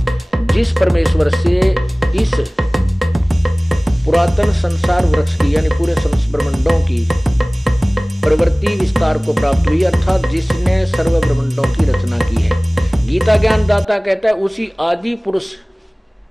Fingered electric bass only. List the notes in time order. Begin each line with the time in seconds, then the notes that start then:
Already playing: B1
0.49 F#2
0.64 D#2
1.05 E2
1.62 B1
2.18 B1
2.74 F#2
3.02 E2
3.30 E2
3.87 B1
4.15 E2
4.43 E2
5.00 E2
5.39 E2
5.56 D2
6.13 A1
6.40 D2
6.69 E2
7.26 B1
7.65 B1
7.82 G2
8.39 D2
8.66 G2
8.96 A2
9.53 E2
9.92 E2
10.09 B1
10.66 F#2
10.93 B1
11.22 B2
11.79 F#2
12.19 D#2
12.36 E2
12.93 B1
13.21 E2
13.50 E2